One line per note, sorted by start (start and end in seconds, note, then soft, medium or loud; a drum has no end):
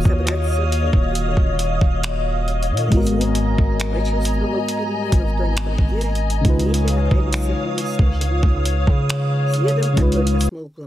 0.00 2.86 D#3 medium
0.00 2.87 A#3 medium
0.00 2.88 F4 medium
0.00 2.89 F#4 medium
0.00 2.88 C#5 medium
0.00 2.93 C#5 medium
0.00 6.41 D#5 medium
0.00 2.88 F5 medium
0.00 2.88 D#6 medium
0.05 0.90 D#2 medium
0.05 kick medium
0.27 finger snap loud
0.27 closed hi-hat medium
0.72 closed hi-hat medium
0.93 1.36 D#1 medium
0.93 kick loud
1.15 closed hi-hat medium
1.37 1.80 D#1 loud
1.37 kick medium
1.59 closed hi-hat medium
1.81 2.72 D#1 loud
1.81 kick medium
2.03 finger snap loud
2.03 closed hi-hat medium
2.48 closed hi-hat soft
2.63 closed hi-hat soft
2.70 2.91 A#2 loud
2.77 closed hi-hat soft
2.88 6.39 G#2 medium
2.88 6.40 G#3 medium
2.88 kick loud
2.88 closed hi-hat medium
2.92 3.55 G#1 loud
2.92 6.41 B3 medium
2.92 6.42 F#4 medium
2.92 6.41 G#5 medium
2.92 6.41 A#5 medium
2.97 6.43 A#4 medium
3.07 closed hi-hat medium
3.21 closed hi-hat medium
3.35 closed hi-hat medium
3.58 4.43 G#1 medium
3.58 kick medium
3.80 finger snap loud
3.80 closed hi-hat medium
4.25 closed hi-hat medium
4.68 closed hi-hat medium
5.12 5.76 G#1 loud
5.12 kick medium
5.12 closed hi-hat medium
5.57 finger snap loud
5.57 closed hi-hat medium
5.78 6.42 G#1 medium
5.78 kick medium
6.01 closed hi-hat soft
6.15 closed hi-hat soft
6.30 closed hi-hat soft
6.41 7.08 C#2 loud
6.41 9.92 C#3 medium
6.41 9.93 G#3 medium
6.41 kick loud
6.41 closed hi-hat soft
6.45 9.94 D#4 medium
6.45 9.95 F4 medium
6.45 10.49 C#5 medium
6.45 10.49 F5 medium
6.45 10.49 D#6 medium
6.50 9.96 B4 medium
6.59 closed hi-hat medium
6.74 closed hi-hat medium
6.88 closed hi-hat medium
7.11 7.54 B1 medium
7.11 kick medium
7.33 finger snap loud
7.33 closed hi-hat medium
7.78 closed hi-hat medium
7.99 8.42 C#2 medium
7.99 kick loud
8.21 closed hi-hat medium
8.43 8.86 C#2 loud
8.43 kick medium
8.65 closed hi-hat medium
8.87 9.94 C#3 loud
8.87 kick medium
9.09 finger snap loud
9.09 closed hi-hat medium
9.54 closed hi-hat soft
9.68 closed hi-hat soft
9.83 closed hi-hat soft
9.93 10.49 C#3 medium
9.93 10.49 G#3 medium
9.93 kick loud
9.93 closed hi-hat soft
9.98 10.49 C#2 loud
9.98 10.49 D#4 medium
9.98 10.49 F4 medium
10.02 10.49 B4 medium
10.12 closed hi-hat medium
10.27 closed hi-hat medium
10.41 closed hi-hat medium